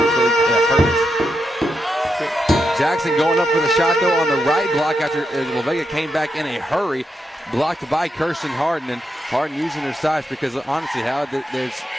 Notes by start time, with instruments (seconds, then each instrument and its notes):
Already playing: guzheng D#4 G#4 A#4, horsehead fiddle A#4
0.00 frame drum
0.40 frame drum
0.79 frame drum
1.20 frame drum
1.62 frame drum
2.05 frame drum
2.49 guzheng A#4, horsehead fiddle A#4, frame drum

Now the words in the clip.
it's really uh, hurt us. Jackson going up for the shot though on the right block after uh, La Vega came back in a hurry, blocked by Kirsten Harden, and Harden using her size because honestly, how there's